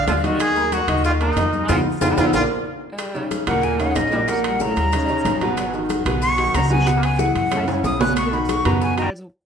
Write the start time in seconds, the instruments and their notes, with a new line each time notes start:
Already playing: grand piano D3 D4 D5
0.07 upright bass D#2, trumpet F4, high bongo, low bongo, high conga, high timbale, low timbale, maracas
0.23 grand piano D#3 D#4 D#5, trumpet F#4, high conga, high timbale, maracas
0.40 trumpet G#4, high bongo, high timbale, maracas
0.56 grand piano A#3 A#4 A#5, high bongo, high conga, maracas
0.72 trumpet F#4, high bongo, high conga, high timbale, low timbale, maracas
0.88 upright bass D#2, grand piano D#3 D#4 D#5, high bongo, high conga, low conga, high timbale, maracas
1.04 trumpet F4, high bongo, maracas
1.20 grand piano A#3 A#4 A#5, trumpet D#4, high conga, high timbale, maracas
1.36 upright bass F2, grand piano D#3 D#4 D#5, high bongo, low bongo, high timbale, low timbale, maracas
1.53 high conga, maracas
1.68 upright bass F2, grand piano B3 D#4 F4, trumpet F4, high bongo, low conga, high timbale, maracas
2.01 upright bass F2, grand piano B3 D#4 F4, trumpet F4, high bongo, low conga, high timbale, maracas
2.17 upright bass F2, grand piano B3 D#4 F4, trumpet F4, high bongo, low conga, high timbale, maracas
2.33 upright bass A#1, grand piano A#3 D4 F4, trumpet F4, high bongo, low conga, high timbale, maracas
2.98 high bongo, high conga, high timbale, maracas
3.15 grand piano C#3 C#4 D#4, high bongo, high conga, maracas
3.31 high bongo, high conga, high timbale, low timbale, maracas
3.47 upright bass D#2, grand piano A#2 A#3 A#4, flute F#5, high conga, low conga, high timbale, maracas
3.63 flute G#5, high bongo, high conga, maracas
3.79 grand piano C#3 C#4 D#4, flute F#5, high bongo, high conga, high timbale, maracas
3.95 upright bass A#1, flute D#5, high bongo, low bongo, high timbale, low timbale, maracas
4.12 grand piano A#2 A#3 A#4, maracas
4.28 grand piano A#2 A#3 A#4, flute F#5, high bongo, high conga, high timbale, maracas
4.44 high bongo, high conga, high timbale, maracas
4.60 grand piano C#3 C#4 E4, flute A#5, high bongo, high conga, low timbale, maracas
4.76 upright bass D#2, high bongo, high conga, high timbale, maracas
4.92 grand piano C#3 C#4 D#4, high bongo, high conga, high timbale, maracas
5.08 grand piano C#3 C#4 D#4, high bongo, high conga, maracas
5.25 upright bass G#1, high bongo, low bongo, high conga, high timbale, low timbale, maracas
5.41 grand piano B2 B3 B4, high conga, high timbale, maracas
5.57 high bongo, high conga, high timbale, maracas
5.73 grand piano D#3 D#4 F#4, high bongo, high conga, maracas
5.89 high bongo, high conga, high timbale, low timbale, maracas
6.05 upright bass B1, grand piano B2 B3 B4, high bongo, high conga, low conga, high timbale, maracas
6.22 flute C#6, high bongo, high conga, maracas
6.38 grand piano D#3 D#4 F#4, high bongo, high timbale, maracas
6.54 upright bass C#2, flute A#5, high bongo, low bongo, high timbale, low timbale, maracas
6.70 grand piano B2 B3 B4, flute G#5, high conga, maracas
6.86 grand piano B2 B3 B4, flute F#5, high bongo, high timbale, maracas
7.03 flute G#5, high bongo, high timbale, maracas
7.18 grand piano E3 E4 G#4, flute F#5, high bongo, high conga, low timbale, maracas
7.35 upright bass F#2, flute F#5, high bongo, high conga, high timbale, maracas
7.51 grand piano C#3 C#4 E4, high bongo, high conga, high timbale, maracas
7.68 grand piano C#3 C#4 E4, high bongo, high conga, high timbale, maracas
7.84 upright bass B1, flute D#6, high bongo, low bongo, low conga, low timbale, maracas
7.99 grand piano B2 B3 B4, flute F#6, low conga, low timbale, maracas
8.16 flute C#6, high bongo, high timbale, maracas
8.32 grand piano D#3 D#4 F#4, flute B5, high bongo, high conga, maracas
8.49 flute C#6, high bongo, high conga, high timbale, low timbale, maracas
8.65 upright bass F#2, grand piano B2 B3 B4, flute A#5, high bongo, high conga, low conga, high timbale, maracas
8.81 flute G#5, high bongo, high conga, maracas
8.98 grand piano D#3 D#4 F#4, flute A#5, high bongo, high conga, high timbale, maracas